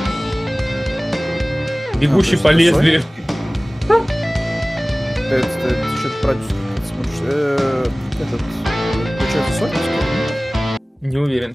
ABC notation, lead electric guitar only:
X:1
M:4/4
L:1/16
Q:1/4=112
K:Am
V:1 name="Lead electric guitar"
A3 c4 d c6 z2 | z12 z2 d e- | e3 d3 c4- c A A3 z | z16 |
A3 c4 d c6 z2 |]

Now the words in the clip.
Бегущий а, по лезвию. Ты, это, ты, ты что-то продюсер как смотришь. Э, этот, э, получается, соневский это мульт? Не уверен.